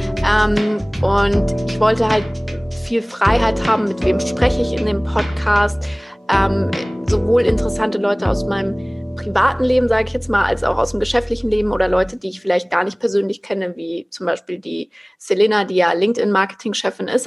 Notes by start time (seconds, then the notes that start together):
Already playing: E1 G3 D4 F#4 G4 E5
0.02 shaker
0.17 E1, closed hi-hat, shaker
0.39 shaker
0.42 shaker
0.56 snare, shaker
0.78 G1, shaker
0.94 F1, closed hi-hat, shaker
1.17 shaker
1.32 E1 F#3 B3 E4 A4 D5, kick, shaker
1.58 shaker
1.69 closed hi-hat, shaker
2.10 snare, shaker
2.35 shaker
2.48 closed hi-hat, shaker
2.71 shaker
2.87 shaker
3.10 shaker
3.25 G1 F#3 B3 E4 A4 C5, kick, closed hi-hat, shaker
3.35 C#5
3.64 snare, shaker
3.86 shaker
4.00 D#2 F#3 B3 E4 A4 D5, closed hi-hat, shaker
4.39 D2 F#3 B3 E4 A4 D5, kick
4.77 closed hi-hat
5.19 snare
5.56 closed hi-hat
6.31 F#2 F#3 B3 E4 A4 D5, kick, closed hi-hat
6.73 snare
7.08 F2 B3 E4 F#4 A4, kick, closed hi-hat
7.12 B4
7.42 F#3 B3
7.49 E1 E4, kick
7.53 A4 D5
8.19 F#3 B3
8.26 E1 E4, kick
8.30 A4 D5